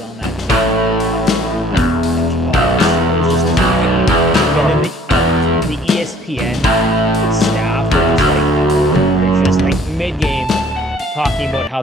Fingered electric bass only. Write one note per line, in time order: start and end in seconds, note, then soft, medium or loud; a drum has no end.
0.21 0.47 B0 medium
0.49 1.73 A1 medium
1.77 2.50 E1 medium
2.54 2.78 B0 loud
2.81 3.53 E1 loud
3.57 4.04 B0 medium
4.07 4.32 E1 medium
4.33 4.80 D1 loud
4.83 muted fingered electric bass stroke soft
5.10 5.57 E1 medium
5.60 5.85 B0 medium
5.87 muted fingered electric bass stroke soft
6.36 6.62 B0 medium
6.64 7.87 A1 medium
7.92 8.16 E1 loud
8.18 8.91 D1 medium
8.94 9.67 F#1 medium
9.71 10.18 B0 medium
10.22 10.47 E1 medium
10.48 10.95 D1 medium
10.99 muted fingered electric bass stroke soft
11.25 11.67 E1 medium